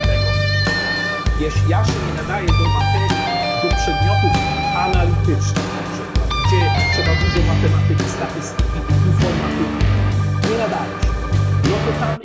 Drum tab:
CC |----------------|----------------|----------------|x---------------|
HH |o-o-o-o-o-o-o-o-|o-o-o-o-o-o-o-o-|o-o-o-o-o-o-----|--o-o-o-o-o-o-o-|
SD |----o-------o---|----o-------o---|----o-----o-o---|----o-----o-o---|
T2 |----------------|----------------|--------------o-|----------------|
FT |----------------|----------------|---------------o|----------------|
BD |o-------o-------|o-------o-------|o-------o-------|o-------o-------|

CC |----------------|
HH |o-o-o-o-o-o-o-o-|
SD |----o-----o-o---|
T2 |----------------|
FT |----------------|
BD |o-------o-------|